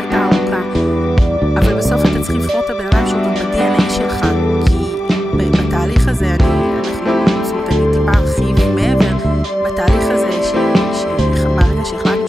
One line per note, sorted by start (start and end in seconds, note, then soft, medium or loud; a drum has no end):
0.00 0.10 G3 medium
0.00 12.27 G3 medium
0.00 0.11 B3 medium
0.00 0.12 D4 medium
0.00 0.13 F#4 loud
0.00 6.36 E5 medium
0.00 6.36 D6 medium
0.10 2.87 G3 medium
0.10 2.87 B3 medium
0.10 2.88 D4 medium
0.10 2.88 F#4 medium
0.31 1.20 B4 medium
0.31 snare loud
0.31 closed hi-hat medium
0.75 1.35 E2 medium
0.75 closed hi-hat medium
1.18 2.05 D5 loud
1.18 kick loud
1.18 closed hi-hat medium
1.42 1.58 D2 loud
1.62 1.86 A2 medium
1.62 kick medium
1.62 snare medium
1.62 closed hi-hat medium
1.85 2.20 D2 loud
2.05 snare loud
2.05 closed hi-hat medium
2.29 2.45 E2 medium
2.49 2.94 D5 loud
2.49 closed hi-hat medium
2.92 3.53 G3 medium
2.92 3.54 B3 medium
2.92 3.54 D4 medium
2.92 3.54 F#4 loud
2.92 3.35 E5 loud
2.92 kick loud
2.92 closed hi-hat medium
3.36 3.81 D5 loud
3.36 closed hi-hat medium
3.58 6.35 G3 medium
3.58 6.35 B3 medium
3.58 6.36 D4 medium
3.58 6.36 F#5 loud
3.79 4.22 B4 loud
3.79 snare loud
3.79 closed hi-hat loud
4.22 4.83 E2 medium
4.22 4.68 A4 medium
4.22 closed hi-hat medium
4.66 5.53 G4 medium
4.66 kick loud
4.66 closed hi-hat medium
5.09 snare medium
5.09 closed hi-hat medium
5.33 5.91 D2 medium
5.53 snare loud
5.53 closed hi-hat medium
5.96 6.15 B1 medium
5.96 kick loud
5.96 closed hi-hat medium
6.20 6.36 D2 medium
6.39 6.59 D2 medium
6.39 7.01 A3 medium
6.39 7.01 C4 medium
6.39 7.01 E4 medium
6.39 7.02 G4 loud
6.39 9.84 D5 medium
6.39 12.27 C6 medium
6.39 kick loud
6.39 closed hi-hat medium
6.84 closed hi-hat medium
7.05 9.82 A3 medium
7.05 9.83 C4 medium
7.05 9.83 E4 medium
7.05 9.84 G4 loud
7.27 8.16 A4 loud
7.27 snare loud
7.27 closed hi-hat medium
7.70 8.30 D2 medium
7.70 closed hi-hat medium
8.14 8.59 C5 loud
8.14 kick loud
8.14 closed hi-hat medium
8.37 8.54 C2 loud
8.57 8.82 G2 medium
8.57 9.03 D5 loud
8.57 kick medium
8.57 snare medium
8.57 closed hi-hat medium
8.81 9.16 C2 loud
9.00 9.46 E5 loud
9.00 snare loud
9.00 closed hi-hat medium
9.24 9.41 D2 medium
9.44 11.18 D5 loud
9.44 closed hi-hat medium
9.87 10.49 A3 loud
9.87 10.49 C4 medium
9.87 10.49 E4 medium
9.87 10.50 G4 loud
9.87 12.27 E5 medium
9.87 kick loud
9.87 closed hi-hat medium
10.31 closed hi-hat medium
10.54 12.27 A3 medium
10.54 12.27 C4 medium
10.54 12.27 E4 medium
10.54 12.27 G4 loud
10.75 snare loud
10.75 closed hi-hat medium
11.18 11.78 D2 medium
11.18 11.59 C5 loud
11.18 closed hi-hat medium
11.61 12.27 A4 medium
11.61 kick loud
11.61 closed hi-hat medium
12.05 snare medium
12.05 closed hi-hat medium